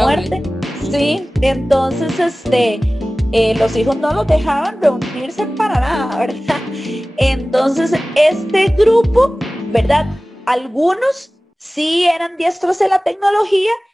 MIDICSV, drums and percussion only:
0, 0, Header, 1, 2, 480
1, 0, Start_track
1, 0, Tempo, 731707
1, 892, Time_signature, 4, 2, 24, 8
1, 7566, End_track
2, 0, Start_track
2, 0, Title_t, "Drums"
2, 53, Note_on_c, 9, 42, 28
2, 119, Note_off_c, 9, 42, 0
2, 171, Note_on_c, 9, 42, 98
2, 237, Note_off_c, 9, 42, 0
2, 292, Note_on_c, 9, 42, 53
2, 357, Note_off_c, 9, 42, 0
2, 411, Note_on_c, 9, 38, 121
2, 411, Note_on_c, 9, 42, 55
2, 476, Note_off_c, 9, 38, 0
2, 476, Note_off_c, 9, 42, 0
2, 532, Note_on_c, 9, 42, 27
2, 598, Note_off_c, 9, 42, 0
2, 651, Note_on_c, 9, 42, 98
2, 717, Note_off_c, 9, 42, 0
2, 772, Note_on_c, 9, 42, 56
2, 838, Note_off_c, 9, 42, 0
2, 891, Note_on_c, 9, 36, 127
2, 892, Note_on_c, 9, 42, 55
2, 956, Note_off_c, 9, 36, 0
2, 958, Note_off_c, 9, 42, 0
2, 1013, Note_on_c, 9, 42, 28
2, 1079, Note_off_c, 9, 42, 0
2, 1131, Note_on_c, 9, 42, 100
2, 1197, Note_off_c, 9, 42, 0
2, 1253, Note_on_c, 9, 38, 37
2, 1253, Note_on_c, 9, 42, 55
2, 1319, Note_off_c, 9, 38, 0
2, 1319, Note_off_c, 9, 42, 0
2, 1373, Note_on_c, 9, 38, 125
2, 1373, Note_on_c, 9, 42, 56
2, 1438, Note_off_c, 9, 38, 0
2, 1438, Note_off_c, 9, 42, 0
2, 1493, Note_on_c, 9, 42, 28
2, 1559, Note_off_c, 9, 42, 0
2, 1612, Note_on_c, 9, 42, 98
2, 1678, Note_off_c, 9, 42, 0
2, 1733, Note_on_c, 9, 42, 55
2, 1798, Note_off_c, 9, 42, 0
2, 1851, Note_on_c, 9, 36, 122
2, 1853, Note_on_c, 9, 42, 57
2, 1917, Note_off_c, 9, 36, 0
2, 1919, Note_off_c, 9, 42, 0
2, 1974, Note_on_c, 9, 42, 29
2, 2040, Note_off_c, 9, 42, 0
2, 2091, Note_on_c, 9, 36, 111
2, 2094, Note_on_c, 9, 42, 97
2, 2157, Note_off_c, 9, 36, 0
2, 2159, Note_off_c, 9, 42, 0
2, 2214, Note_on_c, 9, 42, 54
2, 2280, Note_off_c, 9, 42, 0
2, 2333, Note_on_c, 9, 38, 123
2, 2333, Note_on_c, 9, 42, 56
2, 2398, Note_off_c, 9, 38, 0
2, 2398, Note_off_c, 9, 42, 0
2, 2452, Note_on_c, 9, 42, 28
2, 2518, Note_off_c, 9, 42, 0
2, 2571, Note_on_c, 9, 42, 99
2, 2636, Note_off_c, 9, 42, 0
2, 2692, Note_on_c, 9, 42, 57
2, 2757, Note_off_c, 9, 42, 0
2, 2811, Note_on_c, 9, 36, 122
2, 2811, Note_on_c, 9, 42, 55
2, 2877, Note_off_c, 9, 36, 0
2, 2877, Note_off_c, 9, 42, 0
2, 2933, Note_on_c, 9, 42, 28
2, 2999, Note_off_c, 9, 42, 0
2, 3052, Note_on_c, 9, 42, 97
2, 3117, Note_off_c, 9, 42, 0
2, 3172, Note_on_c, 9, 42, 54
2, 3238, Note_off_c, 9, 42, 0
2, 3291, Note_on_c, 9, 38, 125
2, 3291, Note_on_c, 9, 42, 54
2, 3357, Note_off_c, 9, 38, 0
2, 3357, Note_off_c, 9, 42, 0
2, 3412, Note_on_c, 9, 42, 28
2, 3478, Note_off_c, 9, 42, 0
2, 3532, Note_on_c, 9, 42, 94
2, 3597, Note_off_c, 9, 42, 0
2, 3653, Note_on_c, 9, 42, 54
2, 3718, Note_off_c, 9, 42, 0
2, 3770, Note_on_c, 9, 36, 124
2, 3773, Note_on_c, 9, 42, 55
2, 3836, Note_off_c, 9, 36, 0
2, 3839, Note_off_c, 9, 42, 0
2, 3894, Note_on_c, 9, 42, 28
2, 3960, Note_off_c, 9, 42, 0
2, 4015, Note_on_c, 9, 42, 94
2, 4080, Note_off_c, 9, 42, 0
2, 4135, Note_on_c, 9, 42, 54
2, 4201, Note_off_c, 9, 42, 0
2, 4253, Note_on_c, 9, 38, 127
2, 4253, Note_on_c, 9, 42, 53
2, 4319, Note_off_c, 9, 38, 0
2, 4319, Note_off_c, 9, 42, 0
2, 4374, Note_on_c, 9, 42, 27
2, 4440, Note_off_c, 9, 42, 0
2, 4492, Note_on_c, 9, 42, 96
2, 4558, Note_off_c, 9, 42, 0
2, 4614, Note_on_c, 9, 42, 56
2, 4680, Note_off_c, 9, 42, 0
2, 4730, Note_on_c, 9, 36, 127
2, 4734, Note_on_c, 9, 42, 52
2, 4796, Note_off_c, 9, 36, 0
2, 4799, Note_off_c, 9, 42, 0
2, 4854, Note_on_c, 9, 42, 26
2, 4920, Note_off_c, 9, 42, 0
2, 4973, Note_on_c, 9, 42, 93
2, 5038, Note_off_c, 9, 42, 0
2, 5094, Note_on_c, 9, 38, 38
2, 5094, Note_on_c, 9, 42, 53
2, 5159, Note_off_c, 9, 38, 0
2, 5159, Note_off_c, 9, 42, 0
2, 5213, Note_on_c, 9, 38, 126
2, 5213, Note_on_c, 9, 42, 53
2, 5278, Note_off_c, 9, 38, 0
2, 5278, Note_off_c, 9, 42, 0
2, 5333, Note_on_c, 9, 42, 27
2, 5398, Note_off_c, 9, 42, 0
2, 5453, Note_on_c, 9, 42, 91
2, 5518, Note_off_c, 9, 42, 0
2, 5573, Note_on_c, 9, 42, 52
2, 5639, Note_off_c, 9, 42, 0
2, 5690, Note_on_c, 9, 36, 126
2, 5694, Note_on_c, 9, 42, 52
2, 5756, Note_off_c, 9, 36, 0
2, 5759, Note_off_c, 9, 42, 0
2, 5814, Note_on_c, 9, 42, 26
2, 5880, Note_off_c, 9, 42, 0
2, 5931, Note_on_c, 9, 36, 112
2, 5933, Note_on_c, 9, 42, 88
2, 5996, Note_off_c, 9, 36, 0
2, 5999, Note_off_c, 9, 42, 0
2, 6055, Note_on_c, 9, 42, 52
2, 6120, Note_off_c, 9, 42, 0
2, 6174, Note_on_c, 9, 38, 127
2, 6174, Note_on_c, 9, 42, 55
2, 6239, Note_off_c, 9, 38, 0
2, 6239, Note_off_c, 9, 42, 0
2, 6295, Note_on_c, 9, 42, 27
2, 6360, Note_off_c, 9, 42, 0
2, 6411, Note_on_c, 9, 36, 112
2, 6414, Note_on_c, 9, 49, 89
2, 6477, Note_off_c, 9, 36, 0
2, 6479, Note_off_c, 9, 49, 0
2, 7566, End_track
0, 0, End_of_file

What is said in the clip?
De muerte. Sí, entonces, este, eh, los hijos no los dejaban reunirse para nada, ¿verdad? Entonces, este grupo, ¿verdad? Algunos sí eran diestros en la tecnología